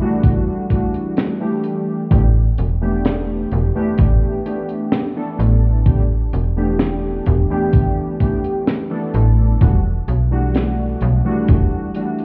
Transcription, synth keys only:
0.00 0.65 E3 medium
0.00 0.65 G3 medium
0.00 0.65 A3 medium
0.00 0.65 D4 medium
0.00 0.65 F#4 loud
0.70 1.35 E3 medium
0.70 1.35 G3 medium
0.70 1.36 A3 medium
0.70 1.36 D4 medium
0.70 1.36 F#4 medium
1.40 2.05 E3 medium
1.40 2.05 G3 medium
1.40 2.05 A3 medium
1.40 2.06 D4 medium
1.40 2.06 G4 medium
2.10 2.29 E3 medium
2.10 2.29 A3 medium
2.10 2.29 B3 medium
2.10 2.30 D4 medium
2.10 2.30 G4 medium
2.81 3.69 E3 medium
2.81 3.70 A3 medium
2.81 3.70 B3 medium
2.81 3.70 D4 medium
2.81 3.70 G4 medium
3.75 4.40 E3 medium
3.75 4.40 A3 medium
3.75 4.40 B3 medium
3.75 4.40 D4 medium
3.75 4.40 G4 loud
4.45 5.10 E3 medium
4.45 5.10 A3 medium
4.45 5.11 B3 medium
4.45 5.11 D4 medium
4.45 5.11 G4 medium
5.16 5.80 E3 medium
5.16 5.81 A3 medium
5.16 5.81 B3 medium
5.16 5.81 D4 medium
5.16 5.81 A4 medium
5.86 6.04 E3 medium
5.86 6.04 A3 medium
5.86 6.05 B3 medium
5.86 6.05 D4 medium
5.86 6.05 G4 medium
6.56 7.45 E3 medium
6.56 7.45 A3 medium
6.56 7.45 B3 medium
6.56 7.45 D4 medium
6.56 7.45 G4 medium
7.50 8.15 E3 medium
7.50 8.15 A3 medium
7.50 8.15 B3 medium
7.50 8.15 D4 medium
7.50 8.15 G4 loud
8.20 8.85 E3 medium
8.20 8.85 A3 medium
8.20 8.85 B3 medium
8.20 8.86 D4 medium
8.20 8.86 G4 medium
8.90 9.55 E3 medium
8.90 9.55 A3 medium
8.90 9.55 B3 medium
8.90 9.56 D4 medium
8.90 9.56 A4 medium
9.60 9.79 E3 medium
9.60 9.79 G3 medium
9.60 9.79 A3 medium
9.60 9.80 D4 medium
9.60 9.80 F#4 medium
10.31 11.19 E3 medium
10.31 11.19 G3 medium
10.31 11.20 A3 medium
10.31 11.20 D4 medium
10.31 11.20 F#4 medium
11.24 11.89 E3 medium
11.24 11.90 G3 medium
11.24 11.90 A3 medium
11.24 11.90 D4 medium
11.24 11.90 F#4 loud
11.95 12.24 E3 medium
11.95 12.24 G3 medium
11.95 12.24 A3 medium
11.95 12.24 D4 medium
11.95 12.24 F#4 medium

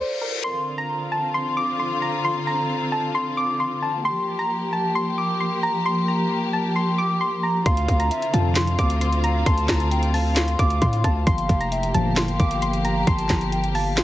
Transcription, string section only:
0.44 4.01 D3 medium
0.44 4.01 C4 medium
0.44 4.01 F4 loud
4.05 7.62 F3 medium
4.05 7.62 A#3 medium
4.05 7.62 G4 loud
7.66 11.23 D3 medium
7.66 11.23 C4 medium
7.66 11.23 F4 loud
11.27 14.03 F3 medium
11.27 14.03 A#3 medium
11.27 14.03 G4 loud

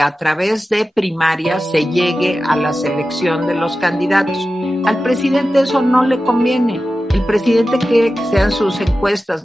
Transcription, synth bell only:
1.45 1.79 D5 medium
1.45 1.78 B5 medium
2.00 2.35 F#5 soft
2.00 2.34 D6 medium
2.51 2.72 E5 medium
2.51 2.71 C#6 medium
2.86 3.07 D5 medium
2.86 3.06 B5 medium
3.42 3.57 D5 soft
3.42 3.56 B5 medium
4.27 4.62 C#5 medium
4.27 4.61 A5 medium
4.84 5.18 E5 medium
4.84 5.18 C#6 medium
5.34 5.54 D5 medium
5.34 5.54 B5 medium
5.70 5.90 C#5 soft
5.70 5.90 A5 medium
6.25 6.40 C#5 soft
6.25 6.39 A5 medium
7.10 7.44 D5 medium
7.10 7.44 B5 medium
7.67 8.01 F#5 soft
7.67 8.01 D6 medium
8.17 8.37 E5 medium
8.17 8.37 C#6 medium
8.52 8.73 D5 soft
8.52 8.72 B5 medium

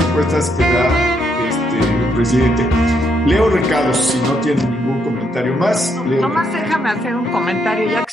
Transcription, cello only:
0.00 0.30 D#4 medium
0.60 0.88 F4 loud
0.91 1.19 F4 loud
1.21 1.52 D#4 loud
1.50 1.82 C#4 medium
1.81 2.13 C4 medium
2.12 2.71 A#3 loud
2.71 2.99 A#3 loud
3.01 3.34 A#3 loud
3.32 3.62 G#3 medium
3.62 4.25 C4 medium
4.24 4.53 A#3 medium
4.55 5.17 A#3 medium
5.16 5.45 F3 medium
5.46 6.07 F3 medium
6.06 6.97 G#3 medium
6.96 7.28 A#3 medium
7.27 7.86 F4 medium
7.87 8.05 D#4 medium

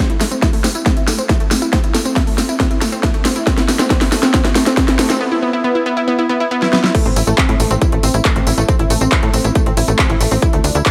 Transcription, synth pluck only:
0.10 0.17 E4 medium
0.21 0.26 A3 medium
0.31 0.36 C4 medium
0.42 0.50 E4 medium
0.53 0.58 A3 medium
0.64 0.69 C4 medium
0.75 0.82 E4 medium
0.86 0.91 C4 medium
0.97 1.04 E4 medium
1.08 1.13 A3 medium
1.18 1.23 C4 medium
1.29 1.37 E4 medium
1.40 1.45 A3 medium
1.51 1.56 C4 medium
1.62 1.69 E4 medium
1.73 1.78 C4 medium
1.84 1.91 E4 medium
1.94 1.99 A3 medium
2.05 2.10 C4 medium
2.16 2.24 E4 medium
2.27 2.32 A3 medium
2.38 2.43 C4 medium
2.49 2.56 E4 medium
2.60 2.65 C4 medium
2.71 2.78 E4 medium
2.81 2.86 A3 medium
2.92 2.97 C4 medium
3.03 3.11 E4 medium
3.14 3.19 A3 medium
3.25 3.30 C4 medium
3.36 3.43 E4 medium
3.47 3.52 C4 medium
3.58 3.65 E4 medium
3.68 3.73 A3 medium
3.79 3.84 C4 medium
3.90 3.95 C4 medium
4.01 4.09 E4 medium
4.12 4.17 A3 medium
4.23 4.28 C4 medium
4.34 4.39 C4 medium
4.45 4.52 E4 medium
4.55 4.60 A3 medium
4.66 4.71 C4 medium
4.77 4.82 C4 medium
4.88 4.95 E4 medium
4.99 5.04 A3 medium
5.10 5.15 C4 medium
5.21 5.26 B3 medium
5.32 5.39 E4 medium
5.43 5.47 B3 medium
5.53 5.61 E4 medium
5.64 5.69 B3 medium
5.75 5.82 E4 medium
5.86 5.91 B3 medium
5.97 6.04 E4 medium
6.08 6.13 B3 medium
6.19 6.26 E4 medium
6.29 6.34 B3 medium
6.40 6.48 E4 medium
6.51 6.56 B3 medium
6.62 6.69 E4 medium
6.73 6.78 B3 medium
6.84 6.91 E4 medium
6.95 7.00 A3 medium
7.05 7.10 C4 medium
7.16 7.24 E4 medium
7.27 7.32 A3 medium
7.38 7.43 C4 medium
7.49 7.56 E4 medium
7.60 7.65 A3 medium
7.71 7.76 C4 medium
7.82 7.89 E4 medium
7.92 7.97 A3 medium
8.03 8.08 C4 medium
8.14 8.22 E4 medium
8.25 8.30 A3 medium
8.36 8.41 C4 medium
8.47 8.54 E4 medium
8.58 8.63 A3 medium
8.69 8.73 C4 medium
8.79 8.87 E4 medium
8.90 8.95 A3 medium
9.01 9.06 C4 medium
9.12 9.19 E4 medium
9.23 9.28 A3 medium
9.33 9.39 C4 medium
9.44 9.52 E4 medium
9.55 9.60 A3 medium
9.66 9.71 C4 medium
9.77 9.85 E4 medium
9.88 9.93 A3 medium
9.99 10.04 C4 medium
10.10 10.17 E4 medium
10.21 10.26 A3 medium
10.31 10.36 C4 medium
10.42 10.50 E4 medium
10.53 10.58 A3 medium
10.64 10.69 D4 medium
10.75 10.82 E4 medium
10.86 10.90 A3 medium

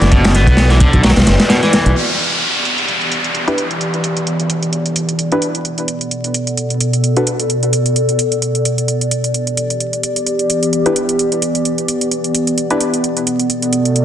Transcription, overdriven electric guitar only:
0.00 0.11 E3 medium
0.12 0.34 B2 medium
0.35 0.69 B3 medium
0.71 0.80 E3 medium
0.81 1.03 D3 medium
1.04 1.10 F#3 medium
1.50 1.59 B2 loud
1.63 1.95 E3 medium

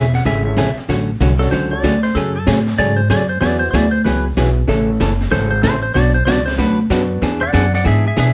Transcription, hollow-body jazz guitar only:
0.25 0.46 C#3 medium
0.25 0.46 E3 medium
0.25 0.46 A3 medium
0.25 0.46 C#4 medium
0.25 0.47 G#4 medium
0.57 0.69 C#3 medium
0.57 0.69 E3 medium
0.57 0.69 A3 medium
0.57 0.69 C#4 medium
0.57 0.69 G#4 medium
0.89 1.10 D3 medium
0.89 1.10 F#3 medium
0.89 1.10 A3 medium
0.89 1.10 C#4 medium
0.89 1.10 F#4 medium
1.20 1.32 D3 medium
1.20 1.32 F#3 medium
1.20 1.32 A3 medium
1.20 1.32 C#4 medium
1.20 1.32 F#4 medium
1.52 1.73 D3 medium
1.52 1.73 F#3 medium
1.52 1.73 A3 medium
1.52 1.73 C#4 medium
1.52 1.73 F#4 medium
1.83 1.95 D3 medium
1.83 1.95 F#3 medium
1.83 1.95 A3 medium
1.83 1.95 C#4 medium
1.83 1.95 F#4 medium
2.16 2.37 C#3 medium
2.16 2.37 F#3 medium
2.16 2.37 A3 medium
2.16 2.37 C#4 medium
2.16 2.37 G#4 medium
2.47 2.58 C#3 medium
2.47 2.58 F#3 medium
2.47 2.59 A3 medium
2.47 2.58 C#4 medium
2.47 2.59 G#4 medium
2.79 3.00 C#3 medium
2.79 2.99 F#3 medium
2.79 3.00 A3 medium
2.79 3.00 C#4 medium
2.79 3.00 G#4 medium
3.10 3.21 C#3 medium
3.10 3.21 F#3 medium
3.10 3.21 A3 medium
3.10 3.22 C#4 medium
3.10 3.22 G#4 medium
3.41 3.62 E3 medium
3.41 3.62 F#3 medium
3.41 3.63 B3 medium
3.41 3.63 E4 medium
3.41 3.63 G#4 medium
3.74 3.85 E3 medium
3.74 3.85 F#3 medium
3.74 3.85 B3 medium
3.74 3.86 E4 medium
3.74 3.85 G#4 medium
4.05 4.26 E3 medium
4.05 4.26 F#3 medium
4.05 4.26 B3 medium
4.05 4.26 E4 medium
4.05 4.27 G#4 medium
4.37 4.48 E3 medium
4.37 4.48 F#3 medium
4.37 4.48 B3 medium
4.37 4.48 E4 medium
4.37 4.49 G#4 medium
4.68 4.89 C#3 medium
4.68 4.89 E3 medium
4.68 4.89 A3 medium
4.68 4.89 C#4 medium
4.68 4.90 A4 medium
5.00 5.12 C#3 medium
5.00 5.12 E3 medium
5.00 5.12 A3 medium
5.00 5.12 C#4 medium
5.00 5.12 A4 medium
5.31 5.52 C#3 medium
5.31 5.52 E3 medium
5.31 5.52 A3 medium
5.31 5.53 C#4 medium
5.31 5.53 A4 medium
5.63 5.75 C#3 medium
5.63 5.75 E3 medium
5.63 5.75 A3 medium
5.63 5.75 C#4 medium
5.63 5.75 A4 medium
5.95 6.16 B2 medium
5.95 6.16 F#3 medium
5.95 6.16 B3 medium
5.95 6.16 D4 medium
5.95 6.16 F#4 medium
6.27 6.38 B2 medium
6.27 6.38 F#3 medium
6.27 6.38 B3 medium
6.27 6.39 D4 medium
6.27 6.39 F#4 medium
6.58 6.79 B2 medium
6.58 6.79 F#3 medium
6.58 6.79 B3 medium
6.58 6.80 D4 medium
6.58 6.80 F#4 medium
6.90 7.02 B2 medium
6.90 7.02 F#3 medium
6.90 7.02 B3 medium
6.90 7.02 D4 medium
6.90 7.02 F#4 medium
7.22 7.43 E3 medium
7.22 7.43 B3 medium
7.22 7.43 D4 medium
7.22 7.43 G#4 medium
7.53 7.65 E3 medium
7.53 7.65 B3 medium
7.53 7.65 D4 medium
7.53 7.65 G#4 medium
7.85 8.06 E3 medium
7.85 8.06 B3 medium
7.85 8.06 D4 medium
7.85 8.06 G#4 medium
8.17 8.28 E3 medium
8.17 8.28 B3 medium
8.17 8.29 D4 medium
8.17 8.29 G#4 medium

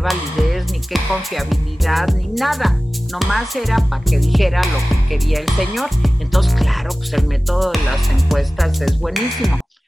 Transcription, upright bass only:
0.00 0.35 D#2 medium
0.39 0.78 A#1 medium
0.95 1.08 D#2 medium
1.38 1.77 D#2 medium
1.80 2.19 D#2 medium
2.23 2.61 D#2 medium
2.65 3.04 A#1 medium
3.21 3.34 D#2 medium
3.64 4.03 A#1 medium
4.06 4.46 A#1 medium
4.49 4.88 A#1 medium
4.91 5.31 F1 medium
5.48 5.60 A#1 medium
5.91 6.29 A#1 medium
6.33 6.72 A#1 medium
6.76 7.14 A#1 medium
7.18 7.57 F1 medium
7.75 8.14 F1 medium
8.18 8.56 D#2 medium
8.59 8.98 D#2 medium
9.02 9.41 D#2 medium
9.44 9.61 A#1 medium

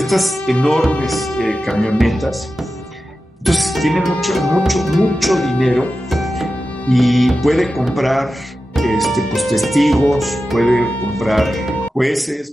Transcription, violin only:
0.00 2.89 G4 medium
3.48 3.78 G4 medium
3.76 4.04 A#4 medium
4.05 4.36 G#4 medium
4.35 5.23 G4 medium
5.24 5.86 G4 medium
5.84 6.13 F4 medium
6.11 8.46 G4 medium
8.74 8.84 A#4 medium
8.82 8.90 G#4 medium
8.89 9.36 A#4 medium
9.34 9.63 C5 medium
9.62 10.24 A#4 medium
10.22 10.52 G#4 medium
10.50 11.38 A#4 medium
11.38 11.51 A#4 medium
11.53 11.88 A#4 medium

